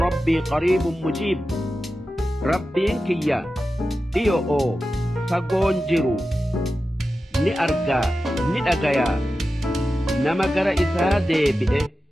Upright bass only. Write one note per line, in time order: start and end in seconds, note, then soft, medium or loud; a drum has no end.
0.11 0.54 A#1 medium
0.56 0.68 F2 soft
0.68 0.79 C#2 medium
0.80 1.46 D#2 medium
1.49 2.01 G#1 medium
2.05 muted upright bass stroke soft
2.18 2.50 C2 medium
2.52 2.84 E2 medium
2.87 3.39 F2 medium
3.43 3.55 B1 medium
3.56 4.08 A#1 medium
4.12 4.24 D2 medium
4.25 4.57 D#2 medium
4.59 4.91 A#2 medium
4.93 5.59 A#1 medium
5.62 6.05 D#2 medium
6.08 6.19 F#2 soft
6.20 6.30 A#2 medium
6.31 6.97 A#1 medium
7.00 7.20 A#2 medium
7.22 muted upright bass stroke soft
7.34 7.54 F#2 medium
7.56 muted upright bass stroke soft
7.68 7.82 F2 medium
7.80 7.90 C#2 medium
7.91 8.02 A#1 medium
8.03 8.36 D#2 medium
8.37 8.48 C#2 medium
8.48 8.59 B1 soft
8.60 8.71 G1 medium
8.71 9.05 D2 medium
9.06 9.39 C2 medium
9.40 9.73 A1 medium
9.74 10.08 B1 medium
10.09 10.29 D2 medium
10.29 muted upright bass stroke soft
10.42 10.76 C#2 medium
10.77 11.10 E2 medium
11.11 11.32 F2 medium
11.33 muted upright bass stroke soft
11.45 11.79 G#2 medium
11.80 11.87 A2 medium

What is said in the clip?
rabbii qariibun mujiib. Rabbiin kiyya dhiyo'oo fagoon jiru. Ni argaa ni dhagayaa nama gara isaa deebi'e